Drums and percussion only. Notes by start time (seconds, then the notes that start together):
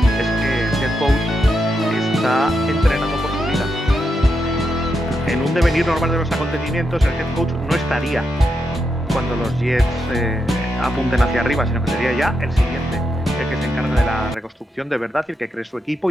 0.02 kick, open hi-hat
0.38 open hi-hat
0.73 snare, open hi-hat
1.08 kick, open hi-hat
1.43 kick, open hi-hat
1.79 open hi-hat
2.14 snare, open hi-hat
2.49 open hi-hat
2.83 kick, open hi-hat
3.18 open hi-hat
3.54 snare, open hi-hat
3.88 kick, open hi-hat
4.23 kick, snare
4.59 snare
4.94 snare
5.11 snare
5.28 snare
5.45 snare
5.62 kick, crash
5.96 closed hi-hat
6.31 snare, closed hi-hat
6.66 closed hi-hat
7.01 kick, closed hi-hat
7.36 closed hi-hat
7.71 snare, closed hi-hat
8.06 snare, closed hi-hat
8.40 kick, closed hi-hat
8.75 closed hi-hat
9.10 snare, closed hi-hat
9.44 closed hi-hat
9.79 kick, closed hi-hat
10.15 closed hi-hat
10.48 snare, closed hi-hat
10.84 snare, closed hi-hat
11.18 kick, closed hi-hat
11.53 closed hi-hat
11.87 snare, closed hi-hat
12.22 closed hi-hat
12.56 kick, closed hi-hat
12.92 closed hi-hat
13.26 snare, closed hi-hat
13.61 snare, closed hi-hat
13.97 kick, closed hi-hat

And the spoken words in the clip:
es que el head coach está entrenando por su vida. Claro. En un devenir normal de los acontecimientos, el head coach no estaría cuando los Jets eh, apunten hacia arriba, sino que sería ya el siguiente, el que se encargue de la reconstrucción de verdad y el que cree su equipo